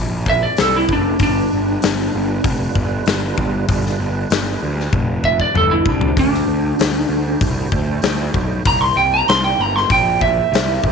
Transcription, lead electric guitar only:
0.30 E5
0.43 D5
0.61 A4
0.76 E4
0.93 D4
1.23 D4
5.25 E5
5.41 D5
5.57 A4
5.71 E4
5.88 D4
6.19 D4
8.67 A#5
8.81 C6
8.97 G5
9.14 A#5
9.29 C6
9.44 G5
9.61 A#5
9.76 C6
9.92 G5
10.22 E5

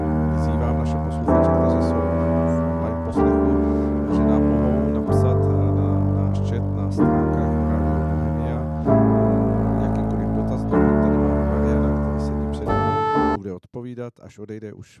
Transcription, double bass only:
Already playing: D#2
1.26 E2
3.15 D2
4.11 D2
5.08 G1
6.99 D#2
8.86 A1
10.74 D2
12.67 G1
13.16 D2

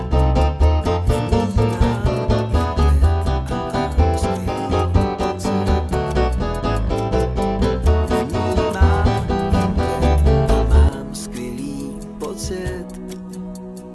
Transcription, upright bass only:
Already playing: B1
0.11 C2
0.35 D2
0.59 D#2
0.84 F2
1.07 A#2
1.31 G2
1.56 A2
1.80 A#2
2.04 B2
2.28 A2
2.52 E2
2.76 D2
3.01 E2
3.25 C2
3.49 B1
3.63 muted upright bass stroke
3.74 D2
3.97 E2
4.21 F#2
4.45 G#2
4.70 F2
4.94 G2
5.19 F#2
5.43 G2
5.67 D#2
5.91 D2
6.15 B1
6.38 E1
6.63 G#1
6.87 A1
7.11 B1
7.36 G1
7.59 B1
7.83 D#2
8.08 E2
8.32 F#2
8.55 F2
8.80 E2
9.04 A2
9.28 G2
9.51 F#2
9.75 E2
10.00 D2
10.24 C#2
10.48 A1
10.71 D2

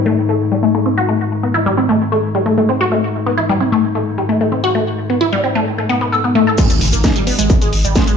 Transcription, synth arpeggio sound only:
0.06 A3
0.29 A3
0.52 G3
0.63 A3
0.75 A3
0.86 C4
0.98 F#4
1.09 A3
1.43 B3
1.54 E4
1.66 G3
1.77 C4
1.89 A3
2.12 A3
2.35 G3
2.46 A3
2.58 A3
2.69 C4
2.81 F#4
2.92 A3
3.26 B3
3.38 E4
3.49 G3
3.60 C4
3.72 A3
3.95 A3
4.18 G3
4.29 A3
4.41 A3
4.52 C4
4.64 F#4
4.75 A3
5.10 B3
5.21 E4
5.33 G3
5.44 C4
5.55 A3
5.78 A3
5.89 B3
6.01 B3
6.12 A4
6.24 B3
6.35 A3
6.47 A4
6.58 G#3
6.93 A#3
7.04 D#4
7.16 G3
7.27 B3
7.39 G#3
7.62 G#3
7.84 G3
7.96 G#3
8.07 G#3

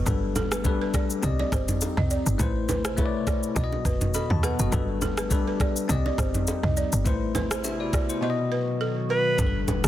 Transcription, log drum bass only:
0.06 G1
1.23 C2
1.52 G1
1.97 C2
2.26 G1
2.40 A1
3.56 B1
3.85 F#1
4.31 D#2
4.59 F#1
4.72 G1
5.89 C2
6.18 G1
6.63 C2
6.93 G1
7.06 A1
9.39 G1
9.84 G1

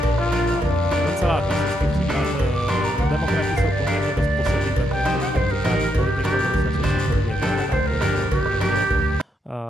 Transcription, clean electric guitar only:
0.31 D4 F4 A#4
0.91 D4 F4 A#4
1.50 D4 G4 A#4
2.09 D4 G4 A4
2.68 D4 G4 A#4
3.28 D4 G4 A#4
3.86 D4 G4 A#4
4.45 D4 G4 A#4
5.05 D#4 G4 C5
5.64 D#4 G4 A#4
6.24 D4 G4 A#4
6.83 D4 G4 C5
7.42 D4 G4 A4
8.01 D4 G4 A#4
8.61 D4 G4 A#4

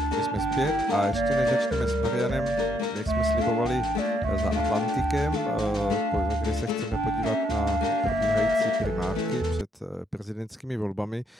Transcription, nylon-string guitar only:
0.11 A#3 D4 G4 A#4
0.64 A#3 D4 G4 A#4
0.87 A#3 D4 G4 A#4
1.45 A#3 D4 G4 A#4
2.03 A#3 D4 G4 A#4
2.57 A#3 D4 G4 A#4
2.79 A#3 D4 G4 A#4
3.38 A3 D4 F4 A4
3.95 A3 D4 F4 A4
4.51 A3 D4 F4 A4
4.74 A3 D4 F4 A4
5.32 A3 D4 F4 A4
5.90 A3 D4 F4 A4
6.44 A3 D4 F4 A4
6.67 A3 D4 F4 A4
7.23 A#3 D4 G4 A#4
7.81 A#3 D4 G4 A#4
8.36 A#3 D4 G4 A#4
8.59 A#3 D4 G4 A#4
9.15 A3 C#4 E4 A4

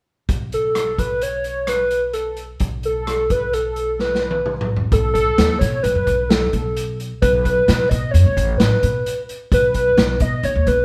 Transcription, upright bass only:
0.29 B1
2.61 B1
4.92 B1
5.38 D#2
5.61 B2
5.84 B1
5.95 F#2
6.07 B1
6.54 B1
7.22 B1
7.69 B2
7.91 B2
8.14 F#2
8.26 B1
8.37 A1
8.61 A1
8.83 B2
9.52 B1
9.97 B1
10.21 B2
10.43 B1
10.56 D#2
10.67 B1

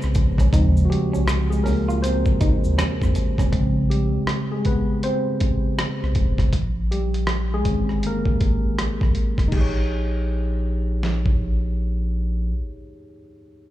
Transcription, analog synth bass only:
0.04 C2
0.17 A#1
0.54 D#2
1.16 C2
1.68 C#2
2.42 D#2
2.66 D#2
2.80 F2
3.03 F2
3.40 F1
3.54 A#1
4.17 C2
6.03 C2
6.17 F1
6.54 A#1
7.66 G1
8.42 G#1
8.65 G#1
8.79 A#1
9.02 A#1
9.39 F1
9.53 A#1

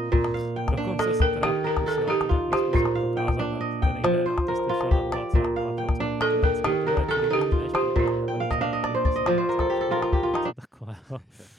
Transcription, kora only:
Already playing: A#2 C4 D#5 F5 G5
0.12 A#2
0.34 F5
0.56 G5
0.77 D4
1.00 D#5
1.21 G5
1.43 D#3
1.64 A#4
1.86 A4
2.07 D#4
2.29 F4
2.52 C5
2.73 A#2
2.95 F5
3.17 G5
3.39 D4
3.61 D#5
3.82 G5
4.04 F3
4.26 C5
4.48 A#4
4.69 F4
4.91 G4
5.13 D5
5.35 A#2
5.56 F5
5.78 G5
6.00 D4
6.22 D#5
6.44 G5
6.65 D#3
6.87 A#4
7.08 A4
7.30 D#4
7.52 F4
7.74 C5
7.96 A#2
8.28 G5
8.40 F5
8.51 D#5
8.61 D4 F5
8.73 D#5
8.84 D5
8.95 C5
9.05 D5
9.16 D#5
9.27 F3 D5
9.38 C5
9.49 A#4
9.60 A4
9.70 G4
9.81 A4
9.91 F4 A#4
10.02 F4
10.13 G4
10.23 F4
10.34 D#4
10.45 D4

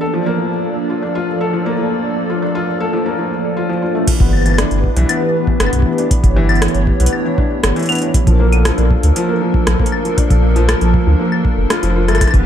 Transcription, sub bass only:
4.20 G1
4.71 G1
4.96 B1
5.60 G1
6.24 G1
6.75 G1
7.00 B1
7.64 G1
8.27 A#1
8.78 A#1
9.03 D2
9.67 A#1
10.30 A#1
10.81 A#1
11.07 D2
11.58 F1
11.83 F1
12.08 G1
12.34 G1

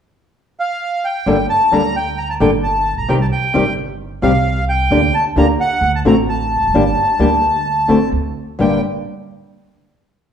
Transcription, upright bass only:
1.26 G1
1.72 D2
2.40 G1
2.92 A1
2.97 A#1
3.03 B1
3.09 C2
3.54 G1
4.22 C2
4.91 D2
5.36 D2
5.81 D2
6.05 A1
6.56 E1
6.62 F1
6.68 F#1
6.74 G1
7.19 D2
7.89 G1
8.12 D2
8.59 G1

